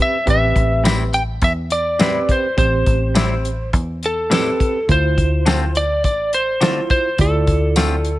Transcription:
Already playing: E2 C4 G4 B4
0.02 E5
0.26 A1 C4 G4 B4, kick, closed hi-hat
0.30 E5
0.56 A1, kick, closed hi-hat
0.84 A2 G3 C4 E4, snare, closed hi-hat, tambourine
1.13 G5, closed hi-hat
1.42 E2 E5, kick, closed hi-hat
1.70 D5, closed hi-hat
1.99 A2 G3 C4 E4 G4 B4, snare, closed hi-hat, tambourine
2.29 C5, kick, closed hi-hat
2.57 A1 C4 G4 C5, kick, closed hi-hat
2.87 A1, kick, closed hi-hat
3.15 A2 G3 C4 E4, snare, closed hi-hat, tambourine
3.45 closed hi-hat
3.73 E2, kick, closed hi-hat
4.03 A4, closed hi-hat
4.30 A2 G3 C4 E4 G4 A4 B4, snare, closed hi-hat, tambourine
4.60 kick, closed hi-hat
4.88 D2 E4 F4 C5, kick, closed hi-hat
5.18 D2, kick, closed hi-hat
5.46 D3 A3 C4 F4, snare, closed hi-hat, tambourine
5.75 D5, closed hi-hat
6.04 A1 D5, kick, closed hi-hat
6.33 C5, closed hi-hat
6.61 D3 A3 C4 E4 F4 C5, snare, closed hi-hat, tambourine
6.90 C5, kick, closed hi-hat
7.18 D2 E4 F4 A4 D5, kick, closed hi-hat
7.47 D2, kick, closed hi-hat
7.76 D3 A3 C4 F4, snare, closed hi-hat, tambourine
8.05 closed hi-hat

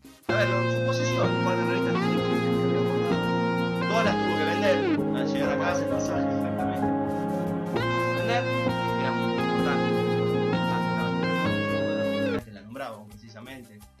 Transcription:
0.29 A#2 F3 C4 C5
1.23 F3 A#3 C4 A#4
1.95 G#4
2.16 F3 A#3 C4
3.10 F3 A#3 C4 A#4
3.82 C5
4.04 G#2 D#3 C#4 G#4
4.97 D#3 G#3 C#4
5.44 C5
5.67 C#5
5.91 D#3 F3 G#3 C#4 D#5
6.13 F5
6.59 F#5
6.82 D#3 G#3 C#4 G#5
7.05 G#5
7.74 A#2 C4 C5
8.65 F3 A#3 C4 A#4
9.38 G#4
9.59 D#3 F3 A#3 C4
10.52 F3 A#3 C4 A#4
11.24 C5
11.45 G#2 C#4 C#5

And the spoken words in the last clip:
a ver, lo- sus Un posesiones. par de revistas Teleclick que había guardado. Dos las tuvo que vender al llegar acá. el pasaje. Exactamente, tuvo que, tuvo que vender. Eran importantes, dos números muy importantes. Estaba Estela Raval desnuda, que antes la nombraban precisamente.